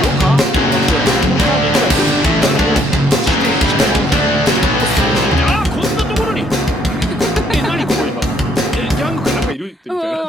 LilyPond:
<<
  \new Staff \with { instrumentName = "Distorted electric guitar" } { \clef bass \time 4/4 \key fis \minor \tempo 4 = 176 <fis, cis>8 <fis, cis>8 r8 <fis, cis fis>4 <g, d g>8 <bis, g bis>8 <fis, cis>8 | <d a d'>4 <fis, cis fis>8 <g, d g>4 <a, e a>8 <fis, cis>8 <d a d'>8 | <fis, cis>8 <fis, cis>8 r8 <fis, cis fis>4 <g, d g>8 <bis, g bis>8 <fis, cis>8 | <d a d'>4 <fis, cis fis>8 <b, fis b>4 <c g c'>4 <cis gis cis'>8 |
r1 | r1 | r1 | }
  \new Staff \with { instrumentName = "Distorted electric guitar" } { \clef bass \time 4/4 \key fis \minor <fis, cis>8 <fis, cis>8 r8 <fis, cis fis>4 <g, d g>8 <bis, g bis>8 <fis, cis>8 | <d a d'>4 <fis, cis fis>8 <g, d g>4 <a, e a>8 <fis, cis>8 <d a d'>8 | <fis, cis>8 <fis, cis>8 r8 <fis, cis fis>4 <g, d g>8 <bis, g bis>8 <fis, cis>8 | <d a d'>4 <fis, cis fis>8 <b, fis b>4 <c g c'>4 <cis gis cis'>8 |
r1 | r1 | r1 | }
  \new Staff \with { instrumentName = "Overdriven electric guitar" } { \clef bass \time 4/4 \key fis \minor <fis, cis>8 <fis, cis>8 r8 <fis, cis fis>4 <g, d g>8 <bis, g bis>8 <fis, cis>8 | <d a d'>4 <fis, cis fis>8 <g, d g>4 <a, e a>8 <fis, cis>8 <d a d'>8 | <fis, cis>8 <fis, cis>8 r8 <fis, cis fis>4 <g, d g>8 <bis, g bis>8 <fis, cis>8 | <d a d'>4 <fis, cis fis>8 <b, fis b>4 <c g c'>4 <cis gis cis'>8 |
r1 | r1 | r1 | }
  \new Staff \with { instrumentName = "Picked electric bass" } { \clef bass \time 4/4 \key fis \minor fis,,8 fis,,8 r8 fis,,4 g,,8 bis,,8 fis,,8 | d,4 fis,,8 g,,4 a,,8 fis,,8 d,8 | fis,,8 fis,,8 r8 fis,,4 g,,8 bis,,8 fis,,8 | d,4 fis,,8 b,,4 c,4 cis,8 |
fis,,8 fis,,8 g,,8 fis,,8 fis,,4 cis,8 fis,,8 | fis,,8 fis,,8 a,,8 fis,,8 fis,,4 d,8 r8 | fis,,8 fis,,8 g,,8 fis,,8 fis,,4 cis,8 fis,,8 | }
  \new DrumStaff \with { instrumentName = "Drums" } \drummode { \time 4/4 <cymc bd>8 bd8 <cymc sn>8 bd8 cymc16 sn16 bd8 <cymc sn>16 sn16 bd8 | <cymc bd>4 <cymc sn>8 <cymc bd>8 cymc8 bd8 <cymc sn>16 sn16 bd8 | <cymc bd>8 bd8 <cymc sn>8 bd8 cymc8 bd8 <cymc sn>16 sn16 bd8 | <cymc bd>4 <cymc sn>8 bd8 cymc8 bd8 sn8 tomfh8 |
<hho bd>8 bd8 <hho sn>8 bd8 <hho bd>4 <hho sn>8 bd8 | <hho bd>8 bd8 <hho sn>8 bd8 <hho bd>4 <hho sn>4 | <hho bd>8 bd8 <hho sn>8 bd8 <hho bd>4 <hho sn>8 bd8 | }
>>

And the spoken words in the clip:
よよか？っていうのがあって、うんこのカード1枚で全部できる。だからもう、自転車でも、もう数字見て、ああ、こんなところにえ、何ここ今？いえ、ギャングかなんかいるってみたいな。